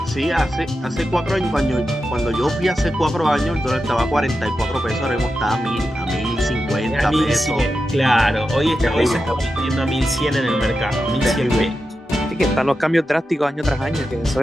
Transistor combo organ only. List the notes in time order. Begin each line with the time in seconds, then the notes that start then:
Already playing: B3 E4 G4
0.37 C4
1.57 A3 D4 F#4
2.77 G3 G4
3.99 E4
5.16 C4 E4
6.37 A3 D4 F#4
7.60 G4 B4
8.79 E4
10.01 G3 C4
11.21 A3 D4 F#4
12.43 B3 G4
13.63 B3 D4 G4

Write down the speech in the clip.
sí, hace, hace cuatro años, cuando, cuando yo fui hace cuatro años, el dólar estaba a 44 pesos, ahora mismo está a mil, a mil cincuenta pesos. Claro, hoy, está, hoy se está vendiendo a mil cien en el mercado, mil cien pesos. Sí, que están los cambios drásticos año tras año, que eso